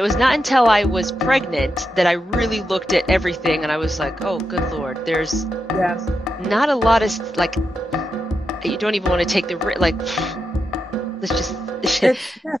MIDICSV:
0, 0, Header, 1, 4, 480
1, 0, Start_track
1, 0, Tempo, 373599
1, 123, Time_signature, 12, 3, 24, 8
1, 15427, End_track
2, 0, Start_track
2, 0, Title_t, "Bombo"
2, 130, Note_on_c, 9, 37, 87
2, 130, Note_on_c, 9, 43, 88
2, 259, Note_off_c, 9, 37, 0
2, 259, Note_off_c, 9, 43, 0
2, 613, Note_on_c, 9, 37, 29
2, 742, Note_off_c, 9, 37, 0
2, 841, Note_on_c, 9, 37, 68
2, 970, Note_off_c, 9, 37, 0
2, 1076, Note_on_c, 9, 43, 93
2, 1205, Note_off_c, 9, 43, 0
2, 1322, Note_on_c, 9, 37, 30
2, 1451, Note_off_c, 9, 37, 0
2, 1555, Note_on_c, 9, 37, 87
2, 1683, Note_off_c, 9, 37, 0
2, 1795, Note_on_c, 9, 37, 31
2, 1924, Note_off_c, 9, 37, 0
2, 2039, Note_on_c, 9, 43, 89
2, 2168, Note_off_c, 9, 43, 0
2, 2277, Note_on_c, 9, 37, 67
2, 2405, Note_off_c, 9, 37, 0
2, 2518, Note_on_c, 9, 37, 29
2, 2647, Note_off_c, 9, 37, 0
2, 2999, Note_on_c, 9, 37, 86
2, 2999, Note_on_c, 9, 43, 88
2, 3127, Note_off_c, 9, 37, 0
2, 3127, Note_off_c, 9, 43, 0
2, 3729, Note_on_c, 9, 37, 64
2, 3858, Note_off_c, 9, 37, 0
2, 3967, Note_on_c, 9, 43, 92
2, 4096, Note_off_c, 9, 43, 0
2, 4441, Note_on_c, 9, 37, 88
2, 4570, Note_off_c, 9, 37, 0
2, 4692, Note_on_c, 9, 37, 29
2, 4820, Note_off_c, 9, 37, 0
2, 4922, Note_on_c, 9, 43, 89
2, 5050, Note_off_c, 9, 43, 0
2, 5162, Note_on_c, 9, 37, 67
2, 5291, Note_off_c, 9, 37, 0
2, 5881, Note_on_c, 9, 37, 81
2, 5881, Note_on_c, 9, 43, 86
2, 6009, Note_off_c, 9, 37, 0
2, 6009, Note_off_c, 9, 43, 0
2, 6366, Note_on_c, 9, 37, 25
2, 6494, Note_off_c, 9, 37, 0
2, 6606, Note_on_c, 9, 37, 65
2, 6735, Note_off_c, 9, 37, 0
2, 7087, Note_on_c, 9, 37, 29
2, 7216, Note_off_c, 9, 37, 0
2, 7322, Note_on_c, 9, 37, 90
2, 7450, Note_off_c, 9, 37, 0
2, 7562, Note_on_c, 9, 37, 30
2, 7690, Note_off_c, 9, 37, 0
2, 7810, Note_on_c, 9, 43, 87
2, 7939, Note_off_c, 9, 43, 0
2, 8052, Note_on_c, 9, 37, 69
2, 8180, Note_off_c, 9, 37, 0
2, 8296, Note_on_c, 9, 37, 28
2, 8424, Note_off_c, 9, 37, 0
2, 8766, Note_on_c, 9, 37, 85
2, 8766, Note_on_c, 9, 43, 87
2, 8894, Note_off_c, 9, 37, 0
2, 8894, Note_off_c, 9, 43, 0
2, 9251, Note_on_c, 9, 37, 26
2, 9380, Note_off_c, 9, 37, 0
2, 9491, Note_on_c, 9, 37, 71
2, 9620, Note_off_c, 9, 37, 0
2, 9716, Note_on_c, 9, 43, 97
2, 9845, Note_off_c, 9, 43, 0
2, 9965, Note_on_c, 9, 37, 28
2, 10093, Note_off_c, 9, 37, 0
2, 10205, Note_on_c, 9, 37, 88
2, 10333, Note_off_c, 9, 37, 0
2, 10444, Note_on_c, 9, 37, 33
2, 10572, Note_off_c, 9, 37, 0
2, 10677, Note_on_c, 9, 43, 93
2, 10805, Note_off_c, 9, 43, 0
2, 10909, Note_on_c, 9, 37, 74
2, 11038, Note_off_c, 9, 37, 0
2, 11155, Note_on_c, 9, 37, 29
2, 11284, Note_off_c, 9, 37, 0
2, 11644, Note_on_c, 9, 37, 91
2, 11644, Note_on_c, 9, 43, 90
2, 11773, Note_off_c, 9, 37, 0
2, 11773, Note_off_c, 9, 43, 0
2, 12349, Note_on_c, 9, 37, 75
2, 12478, Note_off_c, 9, 37, 0
2, 12597, Note_on_c, 9, 43, 94
2, 12726, Note_off_c, 9, 43, 0
2, 12838, Note_on_c, 9, 37, 29
2, 12966, Note_off_c, 9, 37, 0
2, 13075, Note_on_c, 9, 37, 92
2, 13204, Note_off_c, 9, 37, 0
2, 13314, Note_on_c, 9, 37, 31
2, 13443, Note_off_c, 9, 37, 0
2, 13544, Note_on_c, 9, 43, 98
2, 13672, Note_off_c, 9, 43, 0
2, 13791, Note_on_c, 9, 37, 72
2, 13919, Note_off_c, 9, 37, 0
2, 14045, Note_on_c, 9, 37, 26
2, 14174, Note_off_c, 9, 37, 0
2, 14522, Note_on_c, 9, 37, 86
2, 14522, Note_on_c, 9, 43, 84
2, 14650, Note_off_c, 9, 37, 0
2, 14650, Note_off_c, 9, 43, 0
2, 14763, Note_on_c, 9, 37, 27
2, 14891, Note_off_c, 9, 37, 0
2, 15009, Note_on_c, 9, 37, 27
2, 15138, Note_off_c, 9, 37, 0
2, 15243, Note_on_c, 9, 37, 69
2, 15371, Note_off_c, 9, 37, 0
2, 15427, End_track
3, 0, Start_track
3, 0, Title_t, "Djembe"
3, 127, Note_on_c, 9, 62, 23
3, 127, Note_on_c, 9, 63, 71
3, 127, Note_on_c, 9, 64, 73
3, 255, Note_off_c, 9, 62, 0
3, 255, Note_off_c, 9, 63, 0
3, 255, Note_off_c, 9, 64, 0
3, 847, Note_on_c, 9, 62, 57
3, 847, Note_on_c, 9, 63, 57
3, 976, Note_off_c, 9, 62, 0
3, 976, Note_off_c, 9, 63, 0
3, 1085, Note_on_c, 9, 64, 71
3, 1214, Note_off_c, 9, 64, 0
3, 1321, Note_on_c, 9, 62, 22
3, 1449, Note_off_c, 9, 62, 0
3, 1558, Note_on_c, 9, 63, 75
3, 1687, Note_off_c, 9, 63, 0
3, 2037, Note_on_c, 9, 62, 21
3, 2037, Note_on_c, 9, 64, 65
3, 2166, Note_off_c, 9, 62, 0
3, 2166, Note_off_c, 9, 64, 0
3, 2269, Note_on_c, 9, 62, 55
3, 2269, Note_on_c, 9, 63, 55
3, 2397, Note_off_c, 9, 62, 0
3, 2397, Note_off_c, 9, 63, 0
3, 2992, Note_on_c, 9, 63, 67
3, 2992, Note_on_c, 9, 64, 68
3, 3121, Note_off_c, 9, 63, 0
3, 3121, Note_off_c, 9, 64, 0
3, 3241, Note_on_c, 9, 62, 21
3, 3369, Note_off_c, 9, 62, 0
3, 3714, Note_on_c, 9, 62, 58
3, 3714, Note_on_c, 9, 63, 54
3, 3843, Note_off_c, 9, 62, 0
3, 3843, Note_off_c, 9, 63, 0
3, 3959, Note_on_c, 9, 64, 66
3, 4087, Note_off_c, 9, 64, 0
3, 4210, Note_on_c, 9, 62, 21
3, 4338, Note_off_c, 9, 62, 0
3, 4452, Note_on_c, 9, 63, 67
3, 4581, Note_off_c, 9, 63, 0
3, 4930, Note_on_c, 9, 64, 38
3, 5058, Note_off_c, 9, 64, 0
3, 5178, Note_on_c, 9, 64, 46
3, 5306, Note_off_c, 9, 64, 0
3, 5416, Note_on_c, 9, 62, 51
3, 5545, Note_off_c, 9, 62, 0
3, 5653, Note_on_c, 9, 62, 56
3, 5782, Note_off_c, 9, 62, 0
3, 5882, Note_on_c, 9, 62, 20
3, 5882, Note_on_c, 9, 63, 63
3, 5882, Note_on_c, 9, 64, 62
3, 6011, Note_off_c, 9, 62, 0
3, 6011, Note_off_c, 9, 63, 0
3, 6011, Note_off_c, 9, 64, 0
3, 6613, Note_on_c, 9, 62, 49
3, 6613, Note_on_c, 9, 63, 54
3, 6741, Note_off_c, 9, 62, 0
3, 6741, Note_off_c, 9, 63, 0
3, 6844, Note_on_c, 9, 64, 62
3, 6972, Note_off_c, 9, 64, 0
3, 7322, Note_on_c, 9, 63, 68
3, 7450, Note_off_c, 9, 63, 0
3, 7806, Note_on_c, 9, 62, 22
3, 7806, Note_on_c, 9, 64, 68
3, 7935, Note_off_c, 9, 62, 0
3, 7935, Note_off_c, 9, 64, 0
3, 8054, Note_on_c, 9, 62, 54
3, 8054, Note_on_c, 9, 63, 55
3, 8182, Note_off_c, 9, 62, 0
3, 8182, Note_off_c, 9, 63, 0
3, 8769, Note_on_c, 9, 62, 23
3, 8769, Note_on_c, 9, 63, 69
3, 8769, Note_on_c, 9, 64, 74
3, 8898, Note_off_c, 9, 62, 0
3, 8898, Note_off_c, 9, 63, 0
3, 8898, Note_off_c, 9, 64, 0
3, 9487, Note_on_c, 9, 62, 58
3, 9487, Note_on_c, 9, 63, 57
3, 9616, Note_off_c, 9, 62, 0
3, 9616, Note_off_c, 9, 63, 0
3, 9725, Note_on_c, 9, 64, 72
3, 9854, Note_off_c, 9, 64, 0
3, 9957, Note_on_c, 9, 62, 22
3, 10085, Note_off_c, 9, 62, 0
3, 10186, Note_on_c, 9, 63, 66
3, 10315, Note_off_c, 9, 63, 0
3, 10674, Note_on_c, 9, 62, 21
3, 10674, Note_on_c, 9, 64, 67
3, 10802, Note_off_c, 9, 62, 0
3, 10802, Note_off_c, 9, 64, 0
3, 10915, Note_on_c, 9, 62, 55
3, 10915, Note_on_c, 9, 63, 54
3, 11043, Note_off_c, 9, 62, 0
3, 11043, Note_off_c, 9, 63, 0
3, 11636, Note_on_c, 9, 62, 21
3, 11636, Note_on_c, 9, 63, 70
3, 11636, Note_on_c, 9, 64, 66
3, 11764, Note_off_c, 9, 62, 0
3, 11764, Note_off_c, 9, 63, 0
3, 11764, Note_off_c, 9, 64, 0
3, 12361, Note_on_c, 9, 62, 56
3, 12361, Note_on_c, 9, 63, 55
3, 12490, Note_off_c, 9, 62, 0
3, 12490, Note_off_c, 9, 63, 0
3, 12604, Note_on_c, 9, 64, 71
3, 12732, Note_off_c, 9, 64, 0
3, 12849, Note_on_c, 9, 62, 21
3, 12977, Note_off_c, 9, 62, 0
3, 13086, Note_on_c, 9, 63, 70
3, 13214, Note_off_c, 9, 63, 0
3, 13558, Note_on_c, 9, 62, 19
3, 13558, Note_on_c, 9, 64, 64
3, 13687, Note_off_c, 9, 62, 0
3, 13687, Note_off_c, 9, 64, 0
3, 13806, Note_on_c, 9, 62, 52
3, 13806, Note_on_c, 9, 63, 55
3, 13934, Note_off_c, 9, 62, 0
3, 13934, Note_off_c, 9, 63, 0
3, 14523, Note_on_c, 9, 63, 62
3, 14523, Note_on_c, 9, 64, 63
3, 14652, Note_off_c, 9, 63, 0
3, 14652, Note_off_c, 9, 64, 0
3, 15237, Note_on_c, 9, 62, 54
3, 15237, Note_on_c, 9, 63, 57
3, 15365, Note_off_c, 9, 62, 0
3, 15365, Note_off_c, 9, 63, 0
3, 15427, End_track
4, 0, Start_track
4, 0, Title_t, "Drums"
4, 130, Note_on_c, 9, 63, 21
4, 130, Note_on_c, 9, 64, 71
4, 131, Note_on_c, 9, 56, 61
4, 259, Note_off_c, 9, 63, 0
4, 259, Note_off_c, 9, 64, 0
4, 260, Note_off_c, 9, 56, 0
4, 364, Note_on_c, 9, 63, 53
4, 492, Note_off_c, 9, 63, 0
4, 610, Note_on_c, 9, 56, 45
4, 739, Note_off_c, 9, 56, 0
4, 846, Note_on_c, 9, 56, 48
4, 974, Note_off_c, 9, 56, 0
4, 1088, Note_on_c, 9, 63, 71
4, 1216, Note_off_c, 9, 63, 0
4, 1330, Note_on_c, 9, 56, 43
4, 1458, Note_off_c, 9, 56, 0
4, 1563, Note_on_c, 9, 64, 76
4, 1692, Note_off_c, 9, 64, 0
4, 1804, Note_on_c, 9, 56, 41
4, 1806, Note_on_c, 9, 63, 58
4, 1933, Note_off_c, 9, 56, 0
4, 1934, Note_off_c, 9, 63, 0
4, 2050, Note_on_c, 9, 56, 45
4, 2179, Note_off_c, 9, 56, 0
4, 2526, Note_on_c, 9, 56, 42
4, 2655, Note_off_c, 9, 56, 0
4, 3005, Note_on_c, 9, 63, 26
4, 3005, Note_on_c, 9, 64, 82
4, 3008, Note_on_c, 9, 56, 58
4, 3134, Note_off_c, 9, 63, 0
4, 3134, Note_off_c, 9, 64, 0
4, 3137, Note_off_c, 9, 56, 0
4, 3250, Note_on_c, 9, 63, 64
4, 3378, Note_off_c, 9, 63, 0
4, 3489, Note_on_c, 9, 63, 25
4, 3496, Note_on_c, 9, 56, 45
4, 3618, Note_off_c, 9, 63, 0
4, 3624, Note_off_c, 9, 56, 0
4, 3736, Note_on_c, 9, 56, 43
4, 3864, Note_off_c, 9, 56, 0
4, 3963, Note_on_c, 9, 63, 74
4, 4092, Note_off_c, 9, 63, 0
4, 4204, Note_on_c, 9, 56, 44
4, 4333, Note_off_c, 9, 56, 0
4, 4437, Note_on_c, 9, 63, 24
4, 4437, Note_on_c, 9, 64, 82
4, 4565, Note_off_c, 9, 63, 0
4, 4565, Note_off_c, 9, 64, 0
4, 4678, Note_on_c, 9, 64, 42
4, 4807, Note_off_c, 9, 64, 0
4, 4916, Note_on_c, 9, 64, 44
4, 4934, Note_on_c, 9, 56, 43
4, 5045, Note_off_c, 9, 64, 0
4, 5063, Note_off_c, 9, 56, 0
4, 5157, Note_on_c, 9, 64, 49
4, 5285, Note_off_c, 9, 64, 0
4, 5394, Note_on_c, 9, 63, 57
4, 5410, Note_on_c, 9, 56, 43
4, 5522, Note_off_c, 9, 63, 0
4, 5538, Note_off_c, 9, 56, 0
4, 5630, Note_on_c, 9, 63, 52
4, 5759, Note_off_c, 9, 63, 0
4, 5871, Note_on_c, 9, 63, 25
4, 5871, Note_on_c, 9, 64, 71
4, 5881, Note_on_c, 9, 56, 52
4, 5999, Note_off_c, 9, 63, 0
4, 5999, Note_off_c, 9, 64, 0
4, 6009, Note_off_c, 9, 56, 0
4, 6125, Note_on_c, 9, 63, 55
4, 6254, Note_off_c, 9, 63, 0
4, 6371, Note_on_c, 9, 56, 41
4, 6500, Note_off_c, 9, 56, 0
4, 6609, Note_on_c, 9, 56, 41
4, 6738, Note_off_c, 9, 56, 0
4, 6841, Note_on_c, 9, 63, 67
4, 6970, Note_off_c, 9, 63, 0
4, 7089, Note_on_c, 9, 56, 43
4, 7218, Note_off_c, 9, 56, 0
4, 7324, Note_on_c, 9, 64, 75
4, 7452, Note_off_c, 9, 64, 0
4, 7558, Note_on_c, 9, 63, 58
4, 7567, Note_on_c, 9, 56, 41
4, 7686, Note_off_c, 9, 63, 0
4, 7695, Note_off_c, 9, 56, 0
4, 7803, Note_on_c, 9, 56, 43
4, 7931, Note_off_c, 9, 56, 0
4, 8279, Note_on_c, 9, 63, 73
4, 8295, Note_on_c, 9, 56, 45
4, 8408, Note_off_c, 9, 63, 0
4, 8424, Note_off_c, 9, 56, 0
4, 8757, Note_on_c, 9, 63, 25
4, 8757, Note_on_c, 9, 64, 78
4, 8780, Note_on_c, 9, 56, 60
4, 8886, Note_off_c, 9, 63, 0
4, 8886, Note_off_c, 9, 64, 0
4, 8909, Note_off_c, 9, 56, 0
4, 9001, Note_on_c, 9, 63, 60
4, 9129, Note_off_c, 9, 63, 0
4, 9253, Note_on_c, 9, 56, 43
4, 9382, Note_off_c, 9, 56, 0
4, 9496, Note_on_c, 9, 56, 43
4, 9625, Note_off_c, 9, 56, 0
4, 9969, Note_on_c, 9, 56, 48
4, 10097, Note_off_c, 9, 56, 0
4, 10189, Note_on_c, 9, 64, 76
4, 10317, Note_off_c, 9, 64, 0
4, 10435, Note_on_c, 9, 63, 58
4, 10449, Note_on_c, 9, 56, 43
4, 10563, Note_off_c, 9, 63, 0
4, 10578, Note_off_c, 9, 56, 0
4, 11144, Note_on_c, 9, 63, 74
4, 11168, Note_on_c, 9, 56, 47
4, 11272, Note_off_c, 9, 63, 0
4, 11297, Note_off_c, 9, 56, 0
4, 11636, Note_on_c, 9, 63, 24
4, 11636, Note_on_c, 9, 64, 79
4, 11649, Note_on_c, 9, 56, 66
4, 11764, Note_off_c, 9, 63, 0
4, 11764, Note_off_c, 9, 64, 0
4, 11777, Note_off_c, 9, 56, 0
4, 11875, Note_on_c, 9, 63, 58
4, 12004, Note_off_c, 9, 63, 0
4, 12122, Note_on_c, 9, 56, 46
4, 12251, Note_off_c, 9, 56, 0
4, 12369, Note_on_c, 9, 56, 49
4, 12498, Note_off_c, 9, 56, 0
4, 12598, Note_on_c, 9, 63, 67
4, 12727, Note_off_c, 9, 63, 0
4, 12848, Note_on_c, 9, 56, 51
4, 12976, Note_off_c, 9, 56, 0
4, 13068, Note_on_c, 9, 64, 73
4, 13197, Note_off_c, 9, 64, 0
4, 13308, Note_on_c, 9, 63, 50
4, 13436, Note_off_c, 9, 63, 0
4, 14042, Note_on_c, 9, 63, 66
4, 14049, Note_on_c, 9, 56, 47
4, 14170, Note_off_c, 9, 63, 0
4, 14177, Note_off_c, 9, 56, 0
4, 14526, Note_on_c, 9, 64, 69
4, 14529, Note_on_c, 9, 56, 67
4, 14655, Note_off_c, 9, 64, 0
4, 14658, Note_off_c, 9, 56, 0
4, 14763, Note_on_c, 9, 63, 49
4, 14891, Note_off_c, 9, 63, 0
4, 15009, Note_on_c, 9, 56, 51
4, 15138, Note_off_c, 9, 56, 0
4, 15250, Note_on_c, 9, 56, 48
4, 15378, Note_off_c, 9, 56, 0
4, 15427, End_track
0, 0, End_of_file